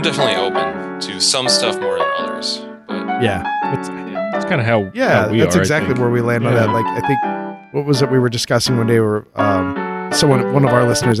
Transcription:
0.00 A2 G3 C#4
0.18 E4 A4 C#5 E5
0.36 F#4 F#5
0.54 G4 C#5 E5 G5
0.72 D3 F#3 C#4
1.45 E3 G3 D4 D5
1.64 F#4
1.82 B4
2.00 C#5
2.18 B2 A3 D4
2.89 A2 G3 C#4
3.08 F#5
3.26 G5
3.45 G#5
3.61 D3 F#3 C#4 A5
4.15 E5
4.33 E3 G3 D4 D5
5.04 B2 A3 D4
5.77 A2 G3 C#4
6.49 D3 F#3 C#4
6.67 B5
6.85 A5
7.03 G#5
7.22 E3 G3 D4 G5
7.93 B2 A3 D4
8.66 A2 G3 C#4
9.39 C#3 C#4 C#5
9.76 F#3 F#4 A4
10.11 D3 D4 D5
10.31 G3 G4 B4
10.67 D3 D4 D5
11.03 F#3 F#4 A4

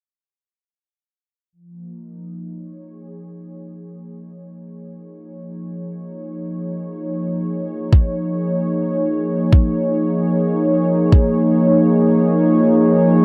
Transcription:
1.53 F3
1.66 A#3
1.91 D#4
2.50 C#5
2.77 G#4
7.93 kick
9.53 kick
11.12 kick

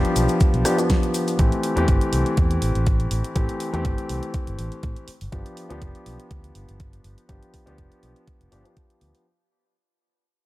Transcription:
Already playing: F3 B3 D4 G4
0.05 closed hi-hat
0.16 B1, open hi-hat, cabasa
0.28 closed hi-hat, cabasa
0.40 kick, closed hi-hat, cabasa
0.54 B1, closed hi-hat
0.65 F3 B3 D4 G4, cross-stick, open hi-hat, cabasa
0.78 F3 B3 D4 G4, closed hi-hat, cabasa
0.90 kick, snare, closed hi-hat, cabasa
1.03 closed hi-hat
1.14 open hi-hat, cabasa
1.28 open hi-hat, cabasa
1.39 A1 E3 A3 C4 G4, kick, closed hi-hat
1.52 closed hi-hat
1.63 open hi-hat
1.76 E2 E3 A3 C4 G4, closed hi-hat
1.88 G1, kick, closed hi-hat
2.01 closed hi-hat
2.13 C2, open hi-hat
2.26 closed hi-hat
2.37 E2, kick, closed hi-hat
2.51 closed hi-hat
2.62 A1, open hi-hat
2.75 A1, closed hi-hat
2.87 kick, closed hi-hat
3.00 closed hi-hat
3.11 A1, open hi-hat
3.24 closed hi-hat
3.35 A1 E3 A3 C4 G4, kick, closed hi-hat
3.49 closed hi-hat
3.60 open hi-hat
3.73 E2 E3 A3 C4 G4, closed hi-hat
3.85 G1, kick, closed hi-hat
3.98 closed hi-hat
4.09 C2, open hi-hat
4.23 closed hi-hat
4.34 kick, closed hi-hat
4.47 G1, closed hi-hat
4.59 A1, open hi-hat
4.72 muted fingered electric bass stroke, closed hi-hat
4.83 A2, kick, closed hi-hat
4.96 closed hi-hat
5.08 muted fingered electric bass stroke, open hi-hat
5.21 G1, open hi-hat
5.32 G1 F3 B3 D4 G4, kick, closed hi-hat
5.46 closed hi-hat
5.57 open hi-hat
5.69 D2 F3 B3 D4 G4, closed hi-hat
5.82 F1, kick, closed hi-hat
5.95 closed hi-hat
6.06 B1, open hi-hat
6.20 closed hi-hat
6.31 D2, kick, closed hi-hat
6.44 closed hi-hat
6.55 G1, open hi-hat
6.69 G1, closed hi-hat
6.80 kick, closed hi-hat
6.93 closed hi-hat
7.04 G1, open hi-hat
7.18 closed hi-hat
7.29 G1 F3 B3 D4 G4, kick, closed hi-hat
7.43 closed hi-hat
7.54 kick, open hi-hat
7.66 D2 F3 B3 D4 G4, closed hi-hat
7.78 F1, kick, closed hi-hat
7.92 closed hi-hat
8.03 B1, open hi-hat
8.16 closed hi-hat
8.28 kick, closed hi-hat
8.41 F1, closed hi-hat
8.51 G1 F3 B3 D4 G4, open hi-hat
8.64 F3 B3 D4 G4, closed hi-hat
8.77 kick, closed hi-hat
8.90 closed hi-hat
9.01 D2, open hi-hat
9.15 open hi-hat

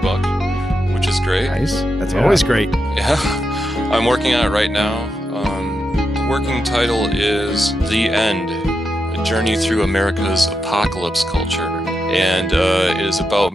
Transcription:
Already playing: F#4
0.02 F#1 F#3 A#3 C#4 F#4 G#4
0.24 G#4
0.40 F#4
0.53 C#4 F#4 G#4
0.70 F#1
0.86 C#4 F4 F#4 G#4
1.07 G#4
1.41 C#4
1.71 A#3 C#4 F#4 G#4
2.05 A#3 C#4 F#4 G#4
2.39 G#1 A#3 C#4 F#4 G#4
2.73 C#2 G#3 C#4 D#4 G#4 A#4
3.22 C#2 C#3 F3 G#3 C#4 D#4 G#4
3.43 G#4
3.74 C#3 F3 G#3 C#4 D#4 G#4
3.93 F4
4.10 D#4
4.24 G#3 C#4 D#4 G#4
4.42 C#2
4.76 C#3 F3 G#3 C#4 D#4 G#4
5.43 C#2 G#3 C#4 D#4 G#4 A#4
5.94 C#2 C#3 F3 G#3 C#4 D#4 G#4
5.98 G#4
6.16 G#4
6.45 C#3 F3 G#3 C#4 D#4 G#4
6.67 F#4
6.84 F4
6.96 G#3 C#4 D#4 G#4
7.12 C#2
7.46 C#3 F3 G#3 C#4 D#4 G#4
7.80 E2 E3 G#3 B3 E4 G#4
8.17 A#4
8.64 E2 E3 G#3 B3 E4 G#4
8.68 G#4
8.85 G#4
9.16 E3 G#3 B3 E4 G#4
9.36 F#4
9.53 E4
9.65 B3 E4 G#4
9.82 E2
10.16 E3 G#3 B3 E4 G#4
10.84 E2 G#3 B3 E4 G#4 B4
11.34 E2 E3 G#3 B3 E4 G#4 A#4
11.53 G#4
11.84 E3 G#3 B3 E4 G#4
12.21 E4
12.35 B3 E4 G#4
12.53 E2
12.86 G#3 B3 E4 G#4
13.20 D#2

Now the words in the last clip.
book, which is great. nice. That's Yeah. always great. Yeah. I'm working on it right now. Um, the working title is The End A Journey Through America's Apocalypse Culture. And uh, it is about